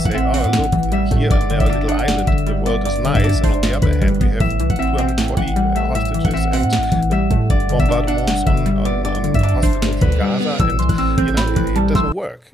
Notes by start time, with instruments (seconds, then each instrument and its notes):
Already playing: synth pluck A2 E3 G3 A3, harp E5
0.05 808-style bass A1, harp F#5, kick, closed hi-hat
0.11 synth pluck C4, harp E5, closed hi-hat
0.18 closed hi-hat
0.34 synth pluck C4, harp F#5, open hi-hat
0.44 808-style bass A2, closed hi-hat
0.53 synth pluck A2, snare, closed hi-hat
0.58 808-style bass A1
0.64 closed hi-hat
0.72 808-style bass A1, synth pluck E3, kick, closed hi-hat
0.83 closed hi-hat
0.92 synth pluck G3, harp E5, closed hi-hat
1.11 808-style bass A2, synth pluck A3, kick, closed hi-hat
1.31 808-style bass G1, synth pluck G2, harp D5, kick, closed hi-hat
1.41 closed hi-hat
1.50 synth pluck D3, closed hi-hat
1.60 808-style bass G1, harp E5, kick, closed hi-hat
1.66 synth pluck D4, harp D5, closed hi-hat
1.73 closed hi-hat
1.88 synth pluck D4, harp F#5, closed hi-hat
1.99 closed hi-hat
2.08 synth pluck G2, snare, closed hi-hat
2.18 closed hi-hat
2.27 808-style bass G1, synth pluck D3, harp E5, kick, closed hi-hat
2.38 closed hi-hat
2.46 synth pluck G3, closed hi-hat
2.66 synth pluck B3, harp D5, closed hi-hat
2.85 synth pluck G2, harp D5, closed hi-hat
2.96 closed hi-hat
3.05 synth pluck D3, closed hi-hat
3.15 808-style bass G2, harp E5, kick, closed hi-hat
3.20 closed hi-hat
3.24 synth pluck D4, harp D5, closed hi-hat
3.29 closed hi-hat
3.34 808-style bass A1
3.44 808-style bass G1, synth pluck D4, harp C5, kick, open hi-hat
3.54 closed hi-hat
3.63 synth pluck G2, snare, closed hi-hat
3.73 closed hi-hat
3.82 808-style bass D2, synth pluck D3, harp B4, kick, closed hi-hat
3.93 closed hi-hat
4.02 808-style bass G1, synth pluck G3, kick, closed hi-hat
4.08 closed hi-hat
4.15 closed hi-hat
4.21 808-style bass G1, synth pluck B3, kick, closed hi-hat
4.40 808-style bass A1, synth pluck A2, harp E5, kick, closed hi-hat
4.50 closed hi-hat
4.60 808-style bass C2, synth pluck E3, closed hi-hat
4.70 808-style bass A1, harp F#5, kick, closed hi-hat
4.76 synth pluck C4, harp E5, closed hi-hat
4.82 closed hi-hat
4.98 synth pluck C4, harp G5, closed hi-hat
5.09 closed hi-hat
5.18 synth pluck A2, snare, closed hi-hat
5.28 closed hi-hat
5.37 808-style bass A1, synth pluck E3, harp F#5, kick, closed hi-hat
5.48 closed hi-hat
5.56 synth pluck G3, closed hi-hat
5.76 synth pluck A3, harp E5, closed hi-hat
5.95 synth pluck A2, harp E5, closed hi-hat
6.05 closed hi-hat
6.14 synth pluck E3, closed hi-hat
6.25 808-style bass A1, harp F#5, kick, closed hi-hat
6.31 synth pluck C4, harp E5, closed hi-hat
6.37 closed hi-hat
6.53 synth pluck C4, harp F#5, open hi-hat
6.63 808-style bass A2, closed hi-hat
6.73 synth pluck A2, snare, closed hi-hat
6.78 808-style bass A1
6.83 closed hi-hat
6.92 808-style bass A1, synth pluck E3, kick, closed hi-hat
7.03 closed hi-hat
7.11 synth pluck G3, harp E5, closed hi-hat
7.31 808-style bass A2, synth pluck A3, kick, closed hi-hat
7.50 808-style bass G1, synth pluck G2, harp D5, kick, closed hi-hat
7.60 closed hi-hat
7.69 synth pluck D3, closed hi-hat
7.79 808-style bass G1, harp E5, kick, closed hi-hat
7.86 synth pluck D4, harp D5, closed hi-hat
7.92 closed hi-hat
8.07 synth pluck D4, harp F#5, closed hi-hat
8.18 closed hi-hat
8.28 synth pluck G2, snare, closed hi-hat
8.38 closed hi-hat
8.46 808-style bass G1, synth pluck D3, harp E5, kick, closed hi-hat
8.57 closed hi-hat
8.66 synth pluck G3, closed hi-hat
8.85 synth pluck B3, harp D5, closed hi-hat
9.05 synth pluck G2, harp D5, closed hi-hat
9.15 closed hi-hat
9.24 synth pluck D3, closed hi-hat
9.34 808-style bass G2, harp E5, kick, closed hi-hat
9.39 closed hi-hat
9.43 synth pluck D4, harp D5, closed hi-hat
9.49 closed hi-hat
9.54 808-style bass A1
9.63 808-style bass G1, synth pluck D4, harp C5, kick, open hi-hat
9.73 closed hi-hat
9.82 synth pluck G2, snare, closed hi-hat, reverse cymbal
9.93 closed hi-hat
10.01 808-style bass D2, synth pluck D3, harp B4, kick, closed hi-hat
10.12 closed hi-hat
10.21 synth pluck G3
10.40 synth pluck B3
10.60 808-style bass A1, synth pluck A2, analog synth pad E4 A4 C5 G5, harp E6, kick, closed hi-hat
10.70 closed hi-hat
10.79 808-style bass C2, synth pluck E3, synth bell C6, closed hi-hat
10.89 808-style bass A1, harp F#6, kick, closed hi-hat
10.98 synth pluck C4, harp E6, closed hi-hat
11.18 808-style bass A1, synth pluck C4, harp G6, kick, closed hi-hat
11.28 closed hi-hat
11.37 synth pluck A2, synth bell B5, snare, closed hi-hat
11.48 closed hi-hat
11.56 808-style bass A1, synth pluck E3, harp F#6, kick, closed hi-hat
11.67 closed hi-hat
11.75 synth pluck G3, synth bell A5, closed hi-hat
11.95 808-style bass A1, synth pluck A3, synth bell C6, harp E6, kick, closed hi-hat